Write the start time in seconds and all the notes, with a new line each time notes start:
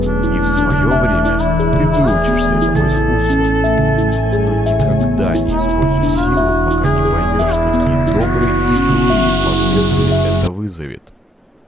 Already playing: A3 E4
0.02 E1 E3 D4, cabasa
0.19 D5
0.23 E4, cabasa
0.57 D4, cabasa
0.70 low conga, cabasa
0.91 E5, cabasa
1.25 E4, cabasa
1.39 E4, cabasa
1.59 G#4, cabasa
1.73 low conga
1.93 E5, cabasa
2.07 G#4, cabasa
2.27 B3, cabasa
2.62 E4, cabasa
2.75 A1 A3 A4, low conga, cabasa
2.96 E4, cabasa
3.04 G#5
3.17 E4
3.30 C#4, cabasa
3.44 cabasa
3.64 E5, cabasa
3.78 low conga
3.89 C#5
3.98 E4, cabasa
4.12 cabasa
4.32 G#4, cabasa
4.66 E5, cabasa
4.80 low conga, cabasa
5.00 B3, cabasa
5.34 E4, cabasa
5.48 E1 E3 E4, riser, cabasa
5.69 E4, cabasa
5.74 B3
5.82 low conga
6.03 D4, cabasa
6.10 D5
6.16 F#4, cabasa
6.37 E5, cabasa
6.70 E4, cabasa
6.84 G#4, low conga, cabasa
7.05 G#4, cabasa
7.39 E5, cabasa
7.53 E4, cabasa
7.73 B3, cabasa
7.87 low conga
8.07 E4, cabasa
8.21 F#1 F#3 F#4, cabasa
8.41 E4, cabasa
8.62 G#4
8.75 C#4, cabasa
8.89 low conga, cabasa
9.10 E5, cabasa
9.44 E4, cabasa
9.57 cabasa
9.77 G#4, cabasa
9.91 low conga
10.12 E5, cabasa
10.25 cabasa